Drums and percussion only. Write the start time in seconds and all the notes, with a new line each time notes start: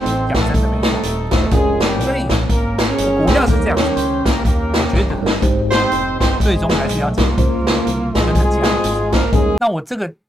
0.06 closed hi-hat
0.34 kick, snare, closed hi-hat
0.54 kick, closed hi-hat
0.83 snare, closed hi-hat
1.03 closed hi-hat
1.31 kick, snare, closed hi-hat
1.51 kick, closed hi-hat
1.80 snare, closed hi-hat
2.01 closed hi-hat
2.29 kick, snare, closed hi-hat
2.50 kick, closed hi-hat
2.78 snare, closed hi-hat
2.98 closed hi-hat
3.27 kick, snare, closed hi-hat
3.47 kick, closed hi-hat
3.77 snare, closed hi-hat
3.97 closed hi-hat
4.26 kick, snare, closed hi-hat
4.45 kick, closed hi-hat
4.74 snare, closed hi-hat
4.93 kick, snare
5.10 mid tom
5.26 snare
5.42 kick, closed hi-hat
5.72 snare, closed hi-hat
5.92 closed hi-hat
6.21 kick, snare, closed hi-hat
6.40 kick, closed hi-hat
6.69 snare, closed hi-hat
6.89 closed hi-hat
7.17 kick, snare, closed hi-hat
7.38 kick, closed hi-hat
7.67 snare, closed hi-hat
7.87 closed hi-hat
8.15 kick, snare, closed hi-hat
8.35 kick, closed hi-hat
8.63 snare, closed hi-hat
8.84 closed hi-hat
9.12 kick, snare, closed hi-hat
9.33 kick, closed hi-hat